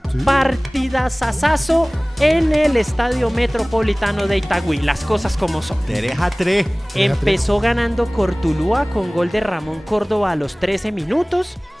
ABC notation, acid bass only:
X:1
M:4/4
L:1/16
Q:"Swing 16ths" 1/4=127
K:Cm
V:1 name="Acid bass" clef=bass
C, z C, G, B, C, C z C, z C, G, B, C, C z | C, z C, G, B, C, C z C, z C, G, B, C, C z | E, z E, B, _D E, E z E, z E, B, D E, E z | z12 z2 C,2- |
C,2 z12 z2 | z16 |]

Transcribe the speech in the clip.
Sí. Partidazazazo en el Estadio Metropolitano de Itagüí. Las cosas como son. Tereja 3. Empezó ganando Cortulúa con gol de Ramón Córdoba a los 13 minutos.